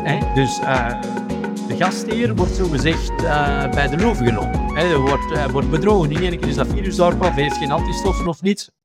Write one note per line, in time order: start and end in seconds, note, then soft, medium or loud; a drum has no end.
0.00 0.18 C#3 medium
0.00 0.21 G#3 medium
0.00 2.34 G#3 medium
0.00 0.19 A#3 medium
0.00 0.23 A#3 medium
0.00 0.22 C#4 medium
0.00 0.24 F4 medium
0.00 0.22 F#4 medium
0.00 0.15 G#4 medium
0.00 0.23 A#4 medium
0.00 1.80 G#5 loud
0.09 shaker medium
0.21 2.36 F#3 medium
0.21 1.08 G#3 medium
0.21 0.59 G#3 medium
0.21 1.08 B3 medium
0.21 2.36 B3 medium
0.21 1.08 C#4 medium
0.21 0.59 F#4 medium
0.21 1.09 F#4 medium
0.21 0.59 A#4 medium
0.21 1.09 A#4 medium
0.21 0.59 B4 medium
0.21 0.59 C#5 loud
0.21 kick loud
0.21 low conga medium
0.21 shaker medium
0.36 shaker medium
0.48 open hi-hat medium
0.48 low bongo medium
0.48 shaker medium
0.62 0.71 G#3 medium
0.62 0.71 F#4 medium
0.62 0.71 A#4 medium
0.62 0.71 B4 medium
0.62 0.71 C#5 medium
0.62 cross-stick medium
0.62 low bongo medium
0.62 shaker medium
0.75 kick medium
0.75 clap medium
0.75 high bongo medium
0.75 shaker medium
0.90 shaker medium
1.02 1.12 G#3 medium
1.02 1.12 F#4 medium
1.02 1.12 A#4 medium
1.02 1.12 B4 medium
1.02 1.12 C#5 medium
1.02 open hi-hat soft
1.02 shaker medium
1.17 cross-stick medium
1.17 high bongo soft
1.17 shaker medium
1.29 1.73 G#3 medium
1.29 1.39 G#3 medium
1.29 1.73 B3 medium
1.29 1.74 C#4 medium
1.29 1.39 F#4 medium
1.29 1.74 F#4 medium
1.29 1.39 A#4 medium
1.29 1.74 A#4 medium
1.29 1.39 B4 medium
1.29 1.39 C#5 loud
1.29 low conga medium
1.29 shaker medium
1.44 cross-stick loud
1.44 shaker medium
1.57 open hi-hat medium
1.57 shaker loud
1.71 1.79 G#3 medium
1.71 1.79 F#4 medium
1.71 1.79 A#4 medium
1.71 1.79 B4 medium
1.71 1.79 C#5 medium
1.71 low bongo medium
1.71 shaker medium
1.83 2.27 G#3 medium
1.83 2.27 B3 medium
1.83 2.28 C#4 medium
1.83 2.28 F#4 medium
1.83 2.28 A#4 medium
1.83 clap medium
1.83 high bongo medium
1.83 shaker medium
1.98 shaker medium
2.11 2.20 G#3 medium
2.11 2.20 F#4 medium
2.11 2.20 A#4 medium
2.11 2.20 B4 medium
2.11 2.20 C#5 medium
2.11 cross-stick medium
2.11 open hi-hat soft
2.11 low bongo medium
2.11 low conga medium
2.11 shaker medium
2.25 mid tom medium
2.25 shaker medium
2.37 2.75 F#1 loud
2.37 4.52 F#3 medium
2.37 3.24 G#3 medium
2.37 3.24 C#4 medium
2.37 4.52 C#4 medium
2.37 3.25 F4 medium
2.37 3.25 F#4 medium
2.37 4.52 G#4 medium
2.37 4.52 A#4 medium
2.37 3.25 A#4 medium
2.37 kick loud
2.37 crash loud
2.37 impact medium
2.37 low conga medium
2.37 shaker medium
2.52 shaker medium
2.64 open hi-hat medium
2.64 shaker medium
2.79 3.15 F#1 loud
2.79 cross-stick loud
2.79 shaker medium
2.92 2.99 A#5 medium
2.92 kick medium
2.92 clap medium
2.92 high bongo medium
2.92 shaker medium
3.06 3.44 A#5 loud
3.06 shaker medium
3.19 3.67 G#1 loud
3.19 cross-stick loud
3.19 open hi-hat medium
3.19 shaker medium
3.33 shaker medium
3.45 4.32 G#3 medium
3.45 4.32 C#4 medium
3.45 4.33 F#4 medium
3.45 4.33 G#4 medium
3.45 4.33 A#4 medium
3.45 3.97 F#5 medium
3.45 kick loud
3.45 low conga medium
3.45 shaker medium
3.60 shaker medium
3.73 3.97 F1 loud
3.73 kick loud
3.73 open hi-hat medium
3.73 shaker loud
3.87 low bongo medium
3.87 shaker medium
4.00 4.24 F#1 loud
4.00 4.14 F#5 medium
4.00 kick loud
4.00 clap medium
4.00 high bongo medium
4.00 shaker medium
4.14 4.57 F#5 loud
4.14 high bongo medium
4.14 shaker medium
4.27 4.40 F#1 medium
4.27 cross-stick medium
4.27 open hi-hat medium
4.27 low bongo medium
4.27 low conga medium
4.27 shaker medium
4.41 4.53 A#1 loud
4.41 shaker medium
4.53 4.91 C#2 loud
4.53 6.41 C#3 medium
4.53 5.40 G#3 medium
4.53 8.27 G#3 medium
4.53 5.41 B3 medium
4.53 6.41 B3 medium
4.53 5.41 C#4 medium
4.53 6.41 F#4 medium
4.53 5.41 F#4 medium
4.53 5.42 B4 medium
4.53 4.71 G#5 loud
4.53 kick loud
4.53 low conga medium
4.53 shaker medium
4.68 4.84 C#6 loud
4.68 shaker medium
4.80 5.63 B5 loud
4.80 open hi-hat medium
4.80 shaker loud
4.95 5.31 C#2 loud
4.95 cross-stick medium
4.95 shaker medium
5.08 kick medium
5.08 clap medium
5.08 high bongo medium
5.08 shaker medium
5.22 shaker medium
5.35 5.83 B1 loud
5.35 open hi-hat medium
5.35 shaker medium
5.49 cross-stick medium
5.49 shaker medium
5.61 6.41 G#3 medium
5.61 6.43 B3 medium
5.61 6.42 C#4 medium
5.61 6.44 F#4 medium
5.61 6.44 B4 loud
5.61 kick loud
5.61 low conga medium
5.61 shaker medium
5.76 cross-stick loud
5.76 shaker soft
5.89 kick loud
5.89 open hi-hat medium
5.89 shaker loud
6.03 low bongo medium
6.03 shaker medium
6.16 6.40 B1 medium
6.16 kick loud
6.16 clap medium
6.16 high bongo medium
6.16 shaker medium
6.30 high bongo medium
6.30 shaker medium
6.42 6.56 A#1 loud
6.42 7.29 G#3 loud
6.42 7.30 A#3 medium
6.42 8.27 A#3 medium
6.42 7.30 C#4 loud
6.42 8.27 C#4 medium
6.42 7.30 F4 loud
6.42 6.51 G#4 medium
6.42 cross-stick loud
6.42 open hi-hat medium
6.42 low bongo medium
6.42 low conga medium
6.42 shaker medium
6.51 7.34 A#4 loud
6.57 6.69 A#1 medium
6.57 shaker medium
6.70 7.07 A#1 loud
6.70 kick loud
6.70 low conga medium
6.70 shaker medium
6.85 shaker medium
6.97 open hi-hat medium
6.97 shaker loud
7.11 7.53 A#1 loud
7.11 cross-stick medium
7.11 shaker medium
7.24 7.38 G#5 loud
7.24 kick medium
7.24 clap medium
7.24 high bongo medium
7.24 shaker medium
7.38 7.81 G#5 loud
7.38 shaker medium
7.51 8.00 C#2 loud
7.51 cross-stick loud
7.51 open hi-hat soft
7.51 shaker medium
7.66 shaker medium
7.77 8.27 G#3 medium
7.77 8.27 A#3 medium
7.77 8.27 C#4 medium
7.77 8.27 F4 medium
7.77 8.27 C#5 medium
7.77 8.08 A#5 loud
7.77 kick loud
7.77 low conga medium
7.77 shaker medium
7.93 shaker medium
8.05 8.27 G#1 medium
8.05 8.27 C#6 loud
8.05 kick loud
8.05 open hi-hat medium
8.05 shaker loud
8.19 low bongo medium
8.19 shaker medium